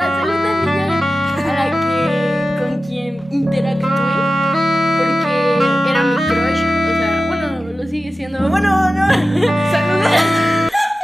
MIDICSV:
0, 0, Header, 1, 3, 480
1, 0, Start_track
1, 0, Tempo, 705882
1, 428, Time_signature, 4, 2, 24, 8
1, 7268, End_track
2, 0, Start_track
2, 0, Title_t, "Tenor saxophone"
2, 0, Program_c, 0, 66
2, 0, Note_on_c, 0, 61, 80
2, 158, Note_on_c, 0, 63, 64
2, 169, Note_off_c, 0, 61, 0
2, 195, Note_on_c, 0, 64, 92
2, 205, Note_off_c, 0, 63, 0
2, 432, Note_off_c, 0, 64, 0
2, 448, Note_on_c, 0, 62, 77
2, 604, Note_on_c, 0, 64, 83
2, 614, Note_off_c, 0, 62, 0
2, 678, Note_off_c, 0, 64, 0
2, 688, Note_on_c, 0, 61, 81
2, 927, Note_on_c, 0, 62, 81
2, 937, Note_off_c, 0, 61, 0
2, 1172, Note_on_c, 0, 64, 82
2, 1183, Note_off_c, 0, 62, 0
2, 1409, Note_on_c, 0, 62, 79
2, 1419, Note_off_c, 0, 64, 0
2, 1878, Note_off_c, 0, 62, 0
2, 2606, Note_on_c, 0, 61, 92
2, 3084, Note_on_c, 0, 64, 109
2, 3094, Note_off_c, 0, 61, 0
2, 3562, Note_on_c, 0, 62, 91
2, 3572, Note_off_c, 0, 64, 0
2, 3795, Note_off_c, 0, 62, 0
2, 3808, Note_on_c, 0, 61, 90
2, 4022, Note_off_c, 0, 61, 0
2, 4044, Note_on_c, 0, 59, 83
2, 4195, Note_on_c, 0, 63, 90
2, 4205, Note_off_c, 0, 59, 0
2, 4287, Note_on_c, 0, 64, 94
2, 4297, Note_off_c, 0, 63, 0
2, 5237, Note_off_c, 0, 64, 0
2, 6441, Note_on_c, 0, 62, 85
2, 6919, Note_on_c, 0, 64, 91
2, 6929, Note_off_c, 0, 62, 0
2, 7268, Note_off_c, 0, 64, 0
2, 7268, End_track
3, 0, Start_track
3, 0, Title_t, "Tine electric piano"
3, 0, Program_c, 1, 4
3, 0, Note_on_c, 1, 42, 67
3, 0, Note_on_c, 1, 52, 57
3, 0, Note_on_c, 1, 54, 61
3, 0, Note_on_c, 1, 57, 60
3, 0, Note_on_c, 1, 73, 70
3, 393, Note_off_c, 1, 42, 0
3, 395, Note_off_c, 1, 52, 0
3, 399, Note_off_c, 1, 54, 0
3, 404, Note_off_c, 1, 57, 0
3, 406, Note_off_c, 1, 73, 0
3, 412, Note_on_c, 1, 43, 66
3, 417, Note_on_c, 1, 50, 56
3, 421, Note_on_c, 1, 54, 56
3, 430, Note_on_c, 1, 57, 59
3, 436, Note_on_c, 1, 59, 65
3, 1361, Note_off_c, 1, 43, 0
3, 1363, Note_off_c, 1, 50, 0
3, 1365, Note_off_c, 1, 54, 0
3, 1370, Note_off_c, 1, 57, 0
3, 1372, Note_on_c, 1, 50, 62
3, 1373, Note_off_c, 1, 59, 0
3, 1382, Note_on_c, 1, 54, 58
3, 1391, Note_on_c, 1, 57, 52
3, 1396, Note_on_c, 1, 73, 67
3, 2321, Note_off_c, 1, 50, 0
3, 2326, Note_off_c, 1, 54, 0
3, 2330, Note_off_c, 1, 57, 0
3, 2330, Note_on_c, 1, 50, 77
3, 2333, Note_off_c, 1, 73, 0
3, 2341, Note_on_c, 1, 54, 69
3, 2351, Note_on_c, 1, 57, 71
3, 2358, Note_on_c, 1, 73, 86
3, 3752, Note_off_c, 1, 50, 0
3, 3757, Note_off_c, 1, 54, 0
3, 3762, Note_off_c, 1, 57, 0
3, 3766, Note_off_c, 1, 73, 0
3, 3775, Note_on_c, 1, 51, 63
3, 3778, Note_on_c, 1, 54, 54
3, 3785, Note_on_c, 1, 57, 54
3, 3788, Note_on_c, 1, 61, 69
3, 4258, Note_on_c, 1, 40, 65
3, 4262, Note_off_c, 1, 51, 0
3, 4262, Note_on_c, 1, 53, 62
3, 4263, Note_off_c, 1, 54, 0
3, 4266, Note_off_c, 1, 57, 0
3, 4268, Note_off_c, 1, 61, 0
3, 4271, Note_on_c, 1, 56, 60
3, 4276, Note_on_c, 1, 59, 64
3, 4283, Note_on_c, 1, 62, 69
3, 5676, Note_off_c, 1, 40, 0
3, 5678, Note_off_c, 1, 53, 0
3, 5682, Note_off_c, 1, 56, 0
3, 5685, Note_off_c, 1, 59, 0
3, 5688, Note_off_c, 1, 62, 0
3, 5702, Note_on_c, 1, 40, 80
3, 5704, Note_on_c, 1, 54, 66
3, 5708, Note_on_c, 1, 56, 68
3, 5710, Note_on_c, 1, 59, 75
3, 5716, Note_on_c, 1, 62, 88
3, 6171, Note_on_c, 1, 45, 78
3, 6179, Note_on_c, 1, 52, 71
3, 6185, Note_off_c, 1, 40, 0
3, 6185, Note_off_c, 1, 59, 0
3, 6185, Note_on_c, 1, 55, 72
3, 6186, Note_off_c, 1, 54, 0
3, 6188, Note_off_c, 1, 56, 0
3, 6192, Note_off_c, 1, 62, 0
3, 6193, Note_on_c, 1, 59, 74
3, 6199, Note_on_c, 1, 61, 72
3, 6239, Note_on_c, 1, 62, 90
3, 6251, Note_off_c, 1, 61, 0
3, 7268, Note_off_c, 1, 45, 0
3, 7268, Note_off_c, 1, 52, 0
3, 7268, Note_off_c, 1, 55, 0
3, 7268, Note_off_c, 1, 59, 0
3, 7268, Note_off_c, 1, 62, 0
3, 7268, End_track
0, 0, End_of_file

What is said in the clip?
la segunda niña a la que con quien interactué porque era mi crush, o sea, bueno, lo sigue siendo. Bueno, no. Saludos.